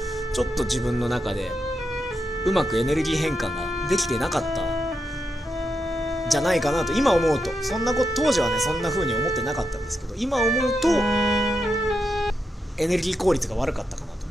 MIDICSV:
0, 0, Header, 1, 2, 480
1, 0, Start_track
1, 0, Key_signature, 0, "minor"
1, 0, Tempo, 1273885
1, 274, Tempo, 1363636
1, 754, Time_signature, 4, 2, 24, 8
1, 754, Tempo, 1147228
1, 1234, Tempo, 1121495
1, 2674, Tempo, 1092896
1, 3634, Tempo, 1050788
1, 5239, End_track
2, 0, Start_track
2, 0, Title_t, "Viola"
2, 0, Program_c, 0, 41
2, 0, Note_on_c, 0, 69, 50
2, 520, Note_off_c, 0, 69, 0
2, 521, Note_on_c, 0, 72, 51
2, 637, Note_off_c, 0, 72, 0
2, 645, Note_on_c, 0, 71, 52
2, 754, Note_off_c, 0, 71, 0
2, 763, Note_on_c, 0, 69, 64
2, 1120, Note_off_c, 0, 69, 0
2, 1122, Note_on_c, 0, 67, 61
2, 1235, Note_off_c, 0, 67, 0
2, 1242, Note_on_c, 0, 65, 64
2, 1718, Note_off_c, 0, 65, 0
2, 1725, Note_on_c, 0, 64, 61
2, 1953, Note_off_c, 0, 64, 0
2, 1954, Note_on_c, 0, 62, 60
2, 2192, Note_on_c, 0, 64, 61
2, 2195, Note_off_c, 0, 62, 0
2, 2662, Note_off_c, 0, 64, 0
2, 2674, Note_on_c, 0, 65, 65
2, 3036, Note_off_c, 0, 65, 0
2, 3037, Note_on_c, 0, 67, 68
2, 3155, Note_off_c, 0, 67, 0
2, 3156, Note_on_c, 0, 69, 70
2, 3393, Note_off_c, 0, 69, 0
2, 3397, Note_on_c, 0, 71, 79
2, 3633, Note_on_c, 0, 69, 74
2, 3634, Note_off_c, 0, 71, 0
2, 4114, Note_off_c, 0, 69, 0
2, 4348, Note_on_c, 0, 74, 73
2, 4458, Note_off_c, 0, 74, 0
2, 4460, Note_on_c, 0, 72, 74
2, 4571, Note_on_c, 0, 56, 67
2, 4572, Note_on_c, 0, 71, 84
2, 4581, Note_off_c, 0, 72, 0
2, 4922, Note_off_c, 0, 56, 0
2, 4940, Note_off_c, 0, 71, 0
2, 4942, Note_on_c, 0, 69, 82
2, 5056, Note_on_c, 0, 68, 89
2, 5067, Note_off_c, 0, 69, 0
2, 5239, Note_off_c, 0, 68, 0
2, 5239, End_track
0, 0, End_of_file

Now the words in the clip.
ちょっと自分の中でうまくエネルギー変換ができてなかったじゃないかなと今思うとそんなこと当時はねそんな風に思ってなかったんですけど今思うとエネルギー効率が悪かったかなと。